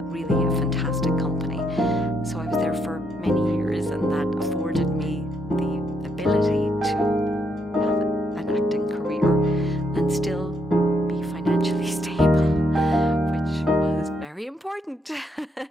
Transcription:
0.00 0.25 C#2 soft
0.00 0.25 C#3 soft
0.00 0.29 F3 medium
0.00 0.31 C#4 soft
0.00 0.30 D#4 soft
0.00 0.30 F4 soft
0.00 0.23 A#4 medium
0.00 0.31 C#5 medium
0.23 0.29 A#4 medium
0.29 1.74 C2 soft
0.29 1.74 C3 soft
0.29 0.82 F3 medium
0.29 0.82 C4 soft
0.29 0.83 D#4 soft
0.29 1.75 F4 medium
0.29 0.82 G#4 medium
0.29 0.86 C5 medium
0.87 1.62 C5 medium
1.02 1.56 F3 medium
1.02 1.57 C4 soft
1.02 1.57 D#4 soft
1.02 1.57 A#4 medium
1.58 1.76 D#5 medium
1.77 3.22 A#1 soft
1.77 3.22 A#2 soft
1.77 2.30 G3 medium
1.77 2.30 C#4 soft
1.77 2.31 D#4 soft
1.77 2.31 A#4 medium
1.77 3.23 C#5 medium
1.77 2.45 F5 medium
2.46 2.53 F5 soft
2.51 3.05 G3 medium
2.51 3.05 C#4 soft
2.51 3.05 D#4 soft
2.51 3.05 A#4 medium
2.51 3.23 D#5 medium
3.25 4.71 G#1 soft
3.25 4.71 G#2 soft
3.25 3.79 F#3 soft
3.25 3.79 C4 soft
3.25 3.80 D#4 soft
3.25 3.65 G#4 medium
3.25 3.66 C5 medium
3.30 4.73 F#4 soft
3.67 3.84 G#4 medium
3.86 4.03 A#4 medium
4.01 4.54 F#3 soft
4.01 4.54 C4 soft
4.01 4.55 D#4 soft
4.01 4.55 G#4 medium
4.01 4.40 C5 medium
4.41 5.85 F4 soft
4.41 5.84 C#5 medium
4.74 6.20 C#2 soft
4.74 6.20 C#3 soft
4.74 5.28 F3 medium
4.74 5.28 C#4 soft
4.74 5.28 D#4 soft
4.74 5.29 A#4 medium
5.50 6.03 F3 medium
5.50 6.03 C#4 medium
5.50 6.04 D#4 medium
5.50 6.04 G4 medium
6.19 6.25 C#5 soft
6.25 9.18 G#1 soft
6.25 9.18 G#2 soft
6.25 6.78 G#3 medium
6.25 6.78 A#3 medium
6.25 6.78 D#4 medium
6.25 6.78 G#4 medium
6.25 6.78 A#4 medium
6.25 6.82 D#5 medium
6.81 6.99 A#4 medium
6.81 7.00 G5 medium
6.98 7.52 G#3 soft
6.98 7.52 A#3 soft
6.98 7.52 D#4 soft
6.98 7.70 G#4 medium
6.98 7.53 A#4 medium
6.98 7.75 F5 medium
7.74 8.27 G#3 soft
7.74 8.27 A#3 soft
7.74 8.27 D#4 soft
7.74 7.82 G#4 medium
7.74 8.28 A#4 medium
7.74 7.81 D#5 medium
7.82 7.88 C#5 medium
7.87 8.45 G4 medium
7.87 8.49 D#5 medium
8.47 9.01 G#3 medium
8.47 9.01 A#3 soft
8.47 9.01 D#4 soft
8.47 9.01 G#4 medium
8.47 9.05 C#5 medium
9.05 9.21 C5 medium
9.09 9.20 D#4 soft
9.22 12.15 C#2 soft
9.22 12.15 C#3 soft
9.22 9.75 F3 medium
9.22 9.75 C#4 medium
9.22 9.75 D#4 medium
9.22 9.75 G#4 medium
9.22 11.41 C#5 medium
9.27 11.43 F4 soft
9.95 10.49 F3 medium
9.95 10.49 C#4 soft
9.95 10.49 D#4 soft
9.95 10.49 G#4 medium
10.71 11.23 F3 medium
10.71 11.24 C#4 medium
10.71 11.24 D#4 medium
10.71 11.24 G#4 medium
11.46 11.98 F3 medium
11.46 11.98 C#4 medium
11.46 11.98 D#4 medium
11.46 11.98 G4 medium
12.19 12.53 D#2 medium
12.19 14.25 D#2 soft
12.19 14.25 D#3 soft
12.19 12.72 G3 medium
12.19 12.72 D#4 medium
12.19 12.72 F4 medium
12.19 12.71 G4 medium
12.19 12.72 A#4 medium
12.19 12.76 D#5 medium
12.56 14.00 D#2 medium
12.75 12.92 A#4 medium
12.75 12.94 G5 medium
12.92 13.46 G3 medium
12.92 13.46 D#4 medium
12.92 13.46 F4 medium
12.92 13.46 A#4 medium
12.92 13.69 F5 medium
13.67 14.20 G3 medium
13.67 14.20 D#4 medium
13.67 14.21 F4 medium
13.67 14.25 G4 medium
13.67 14.21 A#4 medium
13.67 14.25 D#5 medium

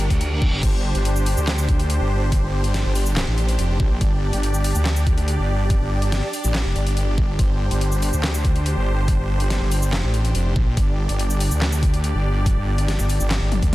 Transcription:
0.00 13.75 D4 medium
0.00 13.75 G4 medium
0.00 0.61 A#4 medium
0.00 reverse cymbal medium
0.10 0.51 D2 loud
0.10 kick medium
0.10 closed hi-hat medium
0.21 closed hi-hat medium
0.42 kick loud
0.53 0.61 G1 loud
0.63 0.93 G1 loud
0.63 4.00 C5 medium
0.63 kick loud
0.63 closed hi-hat medium
0.63 crash medium
0.95 1.35 G1 loud
0.95 closed hi-hat medium
1.05 closed hi-hat medium
1.16 shaker medium
1.26 open hi-hat medium
1.26 shaker soft
1.37 1.99 D2 medium
1.37 shaker medium
1.47 snare loud
1.47 clap medium
1.47 closed hi-hat medium
1.58 shaker medium
1.69 kick loud
1.69 closed hi-hat medium
1.79 closed hi-hat medium
1.90 closed hi-hat medium
2.01 2.41 G1 medium
2.32 kick loud
2.32 closed hi-hat medium
2.43 2.83 G1 medium
2.64 closed hi-hat medium
2.74 snare medium
2.74 closed hi-hat medium
2.85 3.26 G1 loud
2.95 open hi-hat medium
2.95 shaker soft
3.06 shaker medium
3.17 snare loud
3.17 clap medium
3.17 closed hi-hat medium
3.27 3.57 A1 loud
3.38 closed hi-hat medium
3.48 closed hi-hat medium
3.59 3.78 F1 loud
3.59 closed hi-hat medium
3.80 3.99 A#1 loud
3.80 kick loud
4.01 4.31 G1 loud
4.01 7.38 D5 medium
4.01 kick loud
4.01 closed hi-hat medium
4.33 4.73 G1 loud
4.33 closed hi-hat medium
4.43 closed hi-hat medium
4.54 shaker medium
4.64 open hi-hat medium
4.64 shaker medium
4.75 5.37 D2 loud
4.75 shaker medium
4.86 snare loud
4.86 clap medium
4.86 closed hi-hat medium
4.96 shaker medium
5.07 kick loud
5.07 closed hi-hat medium
5.18 closed hi-hat soft
5.28 closed hi-hat medium
5.39 5.79 G1 medium
5.70 kick loud
5.70 closed hi-hat medium
5.81 6.21 G1 loud
6.02 closed hi-hat medium
6.12 snare medium
6.12 closed hi-hat medium
6.33 open hi-hat medium
6.33 shaker medium
6.44 6.64 A1 loud
6.44 shaker medium
6.55 snare loud
6.55 clap medium
6.55 closed hi-hat medium
6.65 6.74 F1 medium
6.76 7.37 G1 loud
6.76 closed hi-hat medium
6.87 closed hi-hat soft
6.97 closed hi-hat medium
7.18 kick loud
7.39 7.69 G1 loud
7.39 10.76 C5 medium
7.39 kick loud
7.39 closed hi-hat medium
7.71 8.12 G1 loud
7.71 closed hi-hat medium
7.81 closed hi-hat medium
7.92 shaker medium
8.02 open hi-hat medium
8.02 shaker medium
8.13 8.75 D2 loud
8.13 shaker medium
8.24 snare loud
8.24 clap medium
8.24 closed hi-hat medium
8.34 shaker medium
8.45 kick loud
8.45 closed hi-hat medium
8.56 closed hi-hat soft
8.66 closed hi-hat medium
8.77 9.17 G1 loud
9.08 kick loud
9.08 closed hi-hat medium
9.19 9.59 G1 loud
9.40 closed hi-hat medium
9.50 snare medium
9.50 closed hi-hat medium
9.61 10.02 G1 loud
9.72 open hi-hat loud
9.72 shaker medium
9.82 shaker medium
9.93 snare loud
9.93 clap medium
9.93 closed hi-hat medium
10.03 10.33 A1 loud
10.14 closed hi-hat medium
10.25 closed hi-hat medium
10.35 10.54 F1 medium
10.35 closed hi-hat medium
10.56 10.75 A#1 medium
10.56 kick loud
10.77 11.07 G1 loud
10.77 13.75 D5 medium
10.77 kick loud
10.77 closed hi-hat medium
11.09 11.50 G1 loud
11.09 closed hi-hat medium
11.19 closed hi-hat medium
11.30 shaker medium
11.40 open hi-hat loud
11.40 shaker medium
11.51 12.13 D2 loud
11.51 shaker medium
11.62 snare loud
11.62 clap medium
11.62 closed hi-hat medium
11.72 shaker medium
11.83 kick loud
11.83 closed hi-hat medium
11.94 closed hi-hat medium
12.04 closed hi-hat medium
12.15 12.55 G1 loud
12.46 kick loud
12.46 closed hi-hat medium
12.57 12.97 G1 loud
12.78 closed hi-hat medium
12.88 snare medium
12.88 closed hi-hat medium
12.99 13.19 G1 loud
12.99 shaker medium
13.10 open hi-hat loud
13.10 shaker medium
13.20 13.40 G1 loud
13.20 shaker medium
13.31 snare loud
13.31 clap medium
13.31 closed hi-hat medium
13.41 13.61 G1 loud
13.52 closed hi-hat medium
13.52 high tom medium
13.63 13.75 D2 loud
13.63 kick medium
13.63 closed hi-hat medium

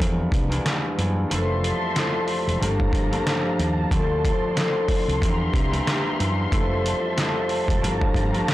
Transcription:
0.00 0.48 E2 medium
0.00 0.26 E2 loud
0.00 0.48 G3 medium
0.00 0.47 A#3 medium
0.00 0.47 D4 medium
0.00 0.47 E4 loud
0.00 kick medium
0.00 closed hi-hat loud
0.32 0.58 C2 medium
0.32 kick loud
0.32 closed hi-hat medium
0.49 0.96 E2 medium
0.49 0.97 G3 medium
0.49 0.94 A#3 medium
0.49 0.94 D4 medium
0.49 0.95 E4 loud
0.49 closed hi-hat medium
0.66 snare loud
0.66 closed hi-hat medium
0.97 1.35 E2 medium
0.97 1.24 F#2 medium
0.97 1.29 G3 medium
0.97 1.28 A#3 medium
0.97 1.29 D4 medium
0.97 1.29 E4 medium
0.97 closed hi-hat medium
1.30 1.71 F1 loud
1.30 1.94 F2 medium
1.30 2.59 F3 medium
1.30 1.94 G3 medium
1.30 1.91 A3 medium
1.30 1.91 C4 medium
1.30 1.92 E4 loud
1.30 2.59 E5 medium
1.30 2.59 A5 medium
1.30 2.59 C6 medium
1.30 closed hi-hat loud
1.64 closed hi-hat medium
1.95 2.66 F2 medium
1.95 2.66 G3 medium
1.95 2.60 A3 medium
1.95 2.61 C4 medium
1.95 2.61 E4 loud
1.95 snare loud
1.95 closed hi-hat loud
2.28 open hi-hat medium
2.47 2.58 E1 medium
2.47 closed hi-hat medium
2.60 2.87 G1 loud
2.60 3.10 G2 medium
2.60 3.10 F3 medium
2.60 3.07 A3 medium
2.60 3.08 A#3 medium
2.60 3.08 D4 loud
2.60 3.90 G4 medium
2.60 3.90 F5 medium
2.60 5.20 A5 medium
2.60 3.90 A#5 medium
2.60 closed hi-hat loud
2.80 kick medium
2.93 3.19 G1 medium
2.93 kick loud
2.93 closed hi-hat medium
3.11 3.96 G2 loud
3.11 3.90 F3 medium
3.11 3.91 A3 medium
3.11 3.98 A#3 medium
3.11 5.22 D4 loud
3.11 closed hi-hat soft
3.27 snare loud
3.27 closed hi-hat medium
3.59 3.85 D#2 medium
3.59 closed hi-hat medium
3.91 4.54 D2 medium
3.91 4.32 D2 loud
3.91 4.54 F3 medium
3.91 5.21 F3 medium
3.91 4.52 A3 medium
3.91 4.52 C4 medium
3.91 4.53 E4 loud
3.91 5.21 D5 medium
3.91 7.79 C6 medium
3.91 kick loud
3.91 closed hi-hat medium
4.25 kick loud
4.25 closed hi-hat medium
4.55 5.27 D2 medium
4.55 5.27 F3 medium
4.55 5.21 A3 medium
4.55 5.22 C4 medium
4.55 5.22 E4 loud
4.55 snare loud
4.55 closed hi-hat medium
4.88 kick medium
4.88 open hi-hat medium
5.08 5.19 C2 medium
5.08 closed hi-hat medium
5.21 5.70 E2 medium
5.21 5.48 E2 loud
5.21 5.70 G3 medium
5.21 5.69 A#3 medium
5.21 5.69 D4 medium
5.21 5.69 E4 loud
5.21 6.52 G4 medium
5.21 6.50 E5 medium
5.21 6.52 A#5 medium
5.21 kick medium
5.21 closed hi-hat loud
5.54 5.80 C2 medium
5.54 kick loud
5.54 closed hi-hat medium
5.71 6.18 E2 medium
5.71 6.18 G3 medium
5.71 6.16 A#3 medium
5.71 6.16 D4 medium
5.71 6.16 E4 loud
5.71 closed hi-hat soft
5.87 snare loud
5.87 closed hi-hat medium
6.19 6.57 E2 medium
6.19 6.46 F#2 medium
6.19 6.51 G3 medium
6.19 6.50 A#3 medium
6.19 6.50 D4 medium
6.19 6.51 E4 medium
6.19 closed hi-hat medium
6.51 6.93 F1 loud
6.51 7.15 F2 medium
6.51 7.81 F3 medium
6.51 7.16 G3 medium
6.51 7.13 A3 medium
6.51 7.13 C4 medium
6.51 7.13 E4 loud
6.51 7.81 E5 medium
6.51 8.53 A5 medium
6.51 kick loud
6.51 closed hi-hat medium
6.86 closed hi-hat medium
7.16 7.88 F2 medium
7.16 7.88 G3 medium
7.16 7.81 A3 medium
7.16 7.83 C4 medium
7.16 7.83 E4 loud
7.16 snare loud
7.16 closed hi-hat loud
7.49 open hi-hat medium
7.68 7.80 E1 medium
7.68 kick medium
7.68 closed hi-hat medium
7.81 8.09 G1 loud
7.81 8.32 G2 medium
7.81 8.32 F3 medium
7.81 8.29 A3 medium
7.81 8.29 A#3 medium
7.81 8.30 D4 loud
7.81 8.53 G4 medium
7.81 8.53 F5 medium
7.81 8.53 A#5 medium
7.81 closed hi-hat loud
8.01 kick medium
8.14 8.41 G1 medium
8.14 kick loud
8.14 closed hi-hat medium
8.33 8.53 G2 loud
8.33 8.53 F3 medium
8.33 8.53 A3 medium
8.33 8.53 A#3 medium
8.33 8.53 D4 loud
8.33 closed hi-hat soft
8.48 snare loud
8.48 closed hi-hat medium

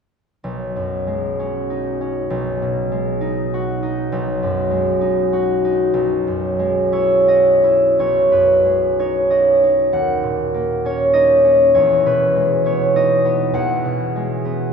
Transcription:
0.44 2.29 B1 medium
0.76 2.34 F#2 soft
1.07 2.91 G#3 soft
1.39 2.00 C#4 soft
1.70 3.20 D#4 soft
2.01 2.34 C#4 soft
2.30 4.11 B1 medium
2.62 4.14 B2 soft
2.92 4.70 G#3 soft
3.21 3.81 D#4 soft
3.54 5.32 F#4 medium
3.83 5.00 D#4 medium
4.12 5.92 B1 medium
4.43 5.98 F#2 soft
4.71 6.58 G#3 soft
5.01 5.63 D#4 soft
5.33 7.26 F#4 medium
5.65 5.98 D#4 medium
5.94 7.98 B1 medium
6.27 8.02 F#2 soft
6.59 8.64 G#3 soft
6.92 7.62 E4 soft
6.92 7.98 C#5 medium
7.27 9.30 F#4 soft
7.27 8.46 D#5 medium
7.63 8.01 E4 soft
7.99 9.94 B1 soft
7.99 8.56 C#5 medium
8.32 9.94 F#2 soft
8.32 9.93 B4 medium
8.65 9.93 G#3 soft
8.99 9.62 D#4 soft
8.99 9.52 C#5 medium
9.30 11.78 F#4 soft
9.30 11.12 D#5 medium
9.63 11.13 D#4 soft
9.93 11.78 D#2 medium
9.93 11.79 F#5 medium
10.23 11.78 A#2 soft
10.54 13.57 A#3 soft
10.85 11.43 C#4 soft
10.85 11.73 C#5 medium
11.13 12.95 D#4 soft
11.13 12.95 D#5 medium
11.44 11.77 C#4 soft
11.74 13.53 E2 medium
11.74 12.25 C#5 medium
12.05 13.57 B2 soft
12.05 14.72 B4 medium
12.35 14.15 G#3 soft
12.65 13.24 B3 soft
12.65 13.16 C#5 medium
12.96 14.72 D#4 soft
12.96 14.72 D#5 medium
13.25 14.44 B3 medium
13.54 14.72 E2 medium
13.54 14.72 F#5 medium
13.85 14.72 B2 soft
14.16 14.72 G#3 medium
14.45 14.72 B3 soft

